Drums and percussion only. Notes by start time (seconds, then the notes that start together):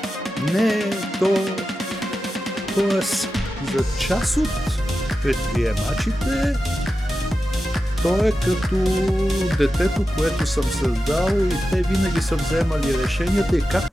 0.03 snare, open hi-hat
0.14 closed hi-hat
0.25 snare, closed hi-hat
0.37 snare, closed hi-hat
0.48 snare, open hi-hat
0.59 snare, closed hi-hat
0.70 snare, closed hi-hat
0.81 snare, closed hi-hat
0.92 snare, open hi-hat
1.03 snare, closed hi-hat
1.14 snare, closed hi-hat
1.25 snare, closed hi-hat
1.36 snare, open hi-hat
1.47 snare, closed hi-hat
1.58 snare, closed hi-hat
1.69 snare, closed hi-hat
1.80 snare, open hi-hat
1.91 snare, closed hi-hat
2.02 snare, closed hi-hat
2.13 snare, closed hi-hat
2.24 snare, open hi-hat
2.35 snare, closed hi-hat
2.46 snare, closed hi-hat
2.57 snare, closed hi-hat
2.68 snare, open hi-hat
2.79 snare, closed hi-hat
2.90 snare, closed hi-hat
3.01 snare, closed hi-hat
3.12 snare, open hi-hat
3.23 snare, closed hi-hat
3.34 snare
3.67 snare
3.79 kick, closed hi-hat, crash
3.90 closed hi-hat
4.01 open hi-hat, ride
4.12 closed hi-hat
4.23 kick, clap, closed hi-hat
4.34 closed hi-hat
4.45 open hi-hat, ride
4.56 closed hi-hat
4.67 kick, closed hi-hat
4.78 closed hi-hat
4.89 open hi-hat, ride
5.00 closed hi-hat
5.11 kick, clap, closed hi-hat
5.22 closed hi-hat
5.33 open hi-hat, ride
5.44 closed hi-hat
5.55 kick, closed hi-hat
5.66 closed hi-hat
5.77 open hi-hat, ride
5.88 closed hi-hat
5.99 kick, clap, closed hi-hat
6.10 closed hi-hat
6.21 kick, open hi-hat, ride
6.32 closed hi-hat
6.43 kick, closed hi-hat
6.54 closed hi-hat
6.65 open hi-hat, ride
6.76 closed hi-hat
6.87 kick, clap, closed hi-hat
6.98 closed hi-hat
7.09 open hi-hat, ride
7.20 closed hi-hat
7.31 kick, closed hi-hat
7.42 closed hi-hat
7.53 open hi-hat, ride
7.65 closed hi-hat
7.76 kick, clap, closed hi-hat
7.87 closed hi-hat
7.98 open hi-hat, ride
8.09 closed hi-hat
8.20 kick, closed hi-hat
8.31 closed hi-hat
8.42 open hi-hat, ride
8.53 closed hi-hat
8.64 kick, clap, closed hi-hat
8.75 closed hi-hat
8.86 open hi-hat, ride
8.97 closed hi-hat
9.08 kick, closed hi-hat
9.19 closed hi-hat
9.30 open hi-hat, ride
9.41 closed hi-hat
9.52 kick, clap, closed hi-hat
9.63 closed hi-hat
9.74 kick, open hi-hat, ride
9.85 closed hi-hat
9.96 kick, closed hi-hat
10.07 closed hi-hat
10.18 open hi-hat, ride
10.29 closed hi-hat
10.40 kick, clap, closed hi-hat
10.51 closed hi-hat
10.62 open hi-hat, ride
10.73 closed hi-hat
10.84 kick, closed hi-hat
10.96 closed hi-hat
11.06 open hi-hat, ride
11.18 closed hi-hat
11.29 kick, clap, closed hi-hat
11.40 closed hi-hat
11.51 open hi-hat, ride
11.62 closed hi-hat
11.73 kick, closed hi-hat
11.84 closed hi-hat
11.95 open hi-hat, ride
12.06 closed hi-hat
12.17 kick, clap, closed hi-hat
12.28 closed hi-hat
12.39 open hi-hat, ride
12.50 closed hi-hat
12.61 kick, closed hi-hat
12.72 closed hi-hat
12.83 open hi-hat, ride
12.94 closed hi-hat
13.05 kick, clap, closed hi-hat
13.16 closed hi-hat
13.27 kick, open hi-hat, ride
13.38 closed hi-hat
13.49 kick, closed hi-hat
13.60 closed hi-hat
13.71 open hi-hat, ride
13.82 closed hi-hat